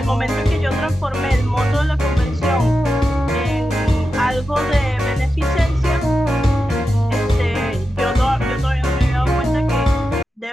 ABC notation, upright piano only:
X:1
M:4/4
L:1/8
Q:"Swing" 1/4=140
K:Db
V:1 name="Upright piano"
z [CEAc] z [CEAc] z [DGBd] z [DGBd] | z [DFAd] z [DFAd] z [DFBd] z [DFBd] | z [CEAc] z [CEAc] z [DGBd] z [DGBd] | z [DFAd] z [DFAd] z [DFBd] z [DFBd] |
z [CEAc] z [CEAc] z [DGBd] z [DGBd] | z [DFAd] z [DFAd] z [DFBd] z [DFBd] |]